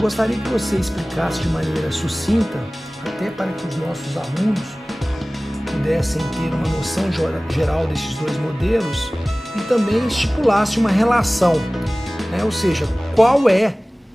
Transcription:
Already playing: C#3 B3 C#4
0.00 C#2
0.12 cross-stick, open hi-hat
0.32 closed hi-hat
0.45 D#4 E4 G#4 B4, snare, closed hi-hat
0.77 D#4 E4 G#4 B4, kick
0.97 B1, closed hi-hat
1.10 closed hi-hat
1.30 D#4 E4 G#4 B4
1.43 kick, open hi-hat
1.62 E2, closed hi-hat
1.76 snare, closed hi-hat
1.96 cross-stick, closed hi-hat
2.28 E2, closed hi-hat
2.41 D#4 E4 G#4 B4, closed hi-hat
2.73 open hi-hat
2.93 closed hi-hat
3.06 D#4 E4 G#4 B4, snare
3.38 D#4 E4 G#4 B4
3.58 closed hi-hat
3.71 closed hi-hat
4.04 open hi-hat
4.24 closed hi-hat
4.36 snare, closed hi-hat
4.56 snare, closed hi-hat
4.89 snare, closed hi-hat
5.01 C#2 E3 D#4 E4 G#4 B4, kick, closed hi-hat, crash
5.21 C#2
5.34 cross-stick, open hi-hat
5.54 closed hi-hat
5.66 D#4 E4 G#4 B4, snare, closed hi-hat
5.99 D#4 E4 G#4 B4, kick
6.18 B1 B4, closed hi-hat
6.31 B4, closed hi-hat
6.52 D#4 E4 G#4 B4
6.65 G#4, kick, open hi-hat
6.85 E2, closed hi-hat
6.98 snare, closed hi-hat
7.18 cross-stick, closed hi-hat
7.50 E2, closed hi-hat
7.62 D#4 E4 G#4 B4, kick, closed hi-hat
7.95 C#2 G#4, open hi-hat
8.15 G#4, closed hi-hat
8.28 D#4 E4 G#4 B4, snare, closed hi-hat
8.60 C#4 E4 G#4 B4, kick
8.80 B4, closed hi-hat
8.93 kick, closed hi-hat
9.13 E2
9.26 E5, kick, open hi-hat
9.45 closed hi-hat
9.58 snare, closed hi-hat
9.78 closed hi-hat
9.91 F#2
10.11 C#2, closed hi-hat
10.23 C#2 D#4 E4 G#4 B4, kick, closed hi-hat
10.44 C#2
10.56 cross-stick, open hi-hat
10.76 closed hi-hat
10.89 D#4 E4 G#4 B4, snare, closed hi-hat
11.21 D#4 E4 G#4 B4, kick
11.41 B1 B4, closed hi-hat
11.54 B4, closed hi-hat
11.74 D#4 E4 G#4 B4
11.86 G#4, kick, open hi-hat
12.06 E2, closed hi-hat
12.19 snare, closed hi-hat
12.39 cross-stick, closed hi-hat
12.52 B4
12.71 E2, closed hi-hat
12.84 D#4 E4 G#4 B4, kick, closed hi-hat
13.17 C#2 C#5, open hi-hat
13.36 C#5, closed hi-hat
13.49 D#4 E4 G#4 B4, snare, closed hi-hat

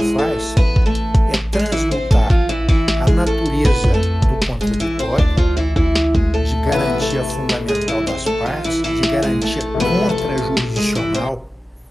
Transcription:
0.00 G#3 G#4
0.18 A3 A4
0.57 A1 B3 B4, kick, closed hi-hat
0.76 A1, kick
0.86 A3 A4
0.95 closed hi-hat
1.15 A1, kick, closed hi-hat
1.34 snare, closed hi-hat
1.53 G#3 G#4, closed hi-hat
1.60 closed hi-hat
1.66 closed hi-hat
1.72 E3 E4, closed hi-hat
1.91 C4 C5, closed hi-hat
2.11 A1 A3 A4, kick, closed hi-hat
2.30 A1 F3 F4, kick
2.49 E3 E4, closed hi-hat
2.68 A1 E3 E4, kick, open hi-hat
2.88 snare, closed hi-hat
3.07 A1 G#3 G#4, kick, closed hi-hat
3.26 A3 A4, closed hi-hat
3.45 closed hi-hat
3.65 F1 B3 B4, kick, closed hi-hat
3.84 F2, kick
3.94 A3 A4
4.03 closed hi-hat
4.22 F1, kick, closed hi-hat
4.42 snare, closed hi-hat
4.61 G#3 G#4, closed hi-hat
4.67 closed hi-hat
4.74 closed hi-hat
4.80 E3 E4, closed hi-hat
4.99 C4 C5, closed hi-hat
5.19 D2 D4 D5, kick
5.38 D2 F3 F4, kick
5.57 E3 E4
5.76 D2 E3 E4, kick
5.95 snare
6.15 D2 G#3 G#4, kick
6.34 A3 A4
6.67 C3 E3
6.72 A3 B3 E4 B4, closed hi-hat
6.78 A4
7.01 A3 A4
7.11 closed hi-hat
7.30 closed hi-hat
7.49 snare, closed hi-hat
7.68 G#3 G#4, closed hi-hat
7.75 closed hi-hat
7.81 closed hi-hat
7.88 E3 E4, closed hi-hat
8.07 C4 C5, closed hi-hat
8.26 A3 A4, closed hi-hat
8.46 F3 F4
8.64 E3 E4, closed hi-hat
8.84 E3 E4, open hi-hat
9.03 snare, closed hi-hat
9.22 G#3 G#4, closed hi-hat
9.42 A3 A4, closed hi-hat
9.61 closed hi-hat
9.74 C3 F3
9.80 A3 B3 F4 B4, closed hi-hat
9.85 A4
10.09 A3 A4
10.18 closed hi-hat
10.38 closed hi-hat
10.57 snare, closed hi-hat
10.76 G#3 G#4, closed hi-hat
10.83 closed hi-hat
10.89 closed hi-hat
10.95 E3 E4, closed hi-hat
11.15 C4 C5, closed hi-hat

